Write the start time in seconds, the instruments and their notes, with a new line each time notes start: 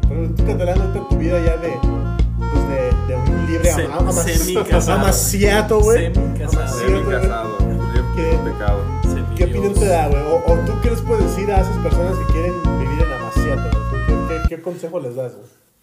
0.03 fingered electric bass A#1, kick
0.21 tonewheel organ A#2 F3
0.38 fingered electric bass A1, clean electric guitar F3 A#3 C#4 F4, tonewheel organ A#3 C#4 F4, reed electric piano C#4 F4 A#4 C#5, kick, closed hi-hat
0.76 fingered electric bass A1, melodica F4, kick, cross-stick
0.94 tonewheel organ A#2 F3, melodica C#4
1.11 fingered electric bass A#1, clean electric guitar F3 A#3 C#4 F4, tonewheel organ A#3 C#4 F4, reed electric piano C#4 F4 A#4 C#5, kick, closed hi-hat
1.31 melodica F4
1.47 kick
1.65 tonewheel organ A#2 F3, melodica C#4
1.83 fingered electric bass A#1, clean electric guitar F3 A#3 C#4 F4, tonewheel organ A#3 C#4 F4, reed electric piano C#4 F4 A#4 C#5, kick, closed hi-hat
1.96 melodica G#4
2.02 tonewheel organ A#2 F3, melodica F4
2.19 fingered electric bass A#1, kick, cross-stick
2.38 tonewheel organ A#2 F3, melodica A#4
2.55 clean electric guitar F3 A#3 C#4 F4, tonewheel organ A#3 C#4 F4, reed electric piano C#4 F4 A#4 C#5, kick, cross-stick, closed hi-hat
2.77 melodica G#4
2.92 fingered electric bass F1, kick
3.10 tonewheel organ F2 C3, melodica A4
3.26 fingered electric bass F1, clean electric guitar F3 A3 C4 F4, tonewheel organ A3 C4 F4, reed electric piano C4 F4 A4 C5, kick, closed hi-hat
3.31 melodica C5
3.64 fingered electric bass F1, kick, cross-stick
3.82 tonewheel organ F2 C3
3.99 fingered electric bass A1, clean electric guitar F3 A3 C4 F4, tonewheel organ A3 C4 F4, reed electric piano C4 F4 A4 C5, kick, closed hi-hat
4.35 kick
4.54 tonewheel organ F2 C3
4.71 fingered electric bass A1, clean electric guitar F3 A3 C4 F4, tonewheel organ A3 C4 F4, reed electric piano C4 F4 A4 C5, kick, closed hi-hat
4.90 tonewheel organ F2 C3
5.08 fingered electric bass A1, kick, cross-stick
5.26 tonewheel organ F2 C3
5.43 clean electric guitar F3 A3 C4 F4, tonewheel organ A3 C4 F4, reed electric piano C4 F4 A4 C5, kick, open hi-hat
5.62 tonewheel organ F2 C3
5.80 fingered electric bass A#1, kick, hi-hat pedal
5.98 tonewheel organ A#2 F3
6.14 fingered electric bass A1, clean electric guitar F3 A#3 C#4 F4, tonewheel organ A#3 C#4 F4, reed electric piano C#4 F4 A#4 C#5, kick, closed hi-hat
6.52 fingered electric bass A1, melodica F5, kick, cross-stick
6.71 tonewheel organ A#2 F3, melodica C#5
6.87 fingered electric bass A#1, clean electric guitar F3 A#3 C#4 F4, tonewheel organ A#3 C#4 F4, reed electric piano C#4 F4 A#4 C#5, kick, closed hi-hat
7.07 melodica F5
7.24 kick
7.43 tonewheel organ A#2 F3, melodica C#5
7.59 fingered electric bass A#1, clean electric guitar F3 A#3 C#4 F4, tonewheel organ A#3 C#4 F4, reed electric piano C#4 F4 A#4 C#5, kick, closed hi-hat
7.79 tonewheel organ A#2 F3, melodica A#4
7.96 fingered electric bass A#1, kick, cross-stick
8.14 tonewheel organ A#2 F3, melodica A#4
8.31 clean electric guitar F3 A#3 C#4 F4, tonewheel organ A#3 C#4 F4, reed electric piano C#4 F4 A#4 C#5, kick, closed hi-hat
8.51 melodica G#4
8.68 fingered electric bass F1, kick
8.86 tonewheel organ F2 C3, melodica A4
9.03 fingered electric bass F1, clean electric guitar F3 A3 C4 F4, tonewheel organ A3 C4 F4, reed electric piano C4 F4 A4 C5, melodica F4, kick, closed hi-hat
9.41 fingered electric bass F1, kick, cross-stick
9.59 tonewheel organ F2 C3
9.75 fingered electric bass A1, clean electric guitar F3 A3 C4 F4, tonewheel organ A3 C4 F4, reed electric piano C4 F4 A4 C5, kick, closed hi-hat
10.12 melodica G#4, kick
10.31 tonewheel organ F2 C3, melodica A4
10.47 fingered electric bass A1, clean electric guitar F3 A3 C4 F4, tonewheel organ A3 C4 F4, reed electric piano C4 F4 A4 C5, melodica C5, kick, closed hi-hat
10.67 tonewheel organ F2 C3, melodica G#4
10.84 fingered electric bass A1, kick, cross-stick
11.03 tonewheel organ F2 C3, melodica A4
11.20 clean electric guitar F3 A3 C4 F4, tonewheel organ A3 C4 F4, reed electric piano C4 F4 A4 C5, melodica G#4, kick, cross-stick, closed hi-hat
11.39 tonewheel organ F2 C3, melodica A4
11.57 fingered electric bass A#1, melodica A#4, kick
11.75 tonewheel organ A#2 F3, melodica G#4
11.91 fingered electric bass A1, clean electric guitar F3 A#3 C#4 F4, tonewheel organ A#3 C#4 F4, reed electric piano C#4 F4 A#4 C#5, melodica A#4, kick, closed hi-hat
12.11 melodica C#5
12.29 fingered electric bass A1, kick, cross-stick
12.47 tonewheel organ A#2 F3, melodica C#5
12.64 fingered electric bass A#1, clean electric guitar F3 A#3 C#4 F4, tonewheel organ A#3 C#4 F4, reed electric piano C#4 F4 A#4 C#5, melodica A#4, kick, closed hi-hat
12.84 melodica A#4
13.00 melodica D#5, kick
13.19 tonewheel organ A#2 F3, melodica C#5
13.36 fingered electric bass A#1, clean electric guitar F3 A#3 C#4 F4, tonewheel organ A#3 C#4 F4, reed electric piano C#4 F4 A#4 C#5, melodica D#5, kick, closed hi-hat
13.55 tonewheel organ A#2 F3, melodica F5
13.72 fingered electric bass A#1, melodica C#5, kick, cross-stick
13.92 tonewheel organ A#2 F3, melodica D#5
14.08 clean electric guitar F3 A#3 C#4 F4, tonewheel organ A#3 C#4 F4, reed electric piano C#4 F4 A#4 C#5, melodica C#5, kick, closed hi-hat
14.28 melodica F5
14.45 fingered electric bass F1, kick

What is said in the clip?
Pero tú, Catalán, ahorita tu vida ya de. Pues de, de unión libre Se- ama- ama- semicasado. amaciato, güey. Semicasado. Amaciato, Soy mi güey. casado. Soy un, ¿Qué? un pecado. ¿Qué opinión te da, güey? O, o tú qué les puedes decir a esas personas que quieren vivir en amaciato, güey? ¿Tú qué, qué, qué consejo les das, güey?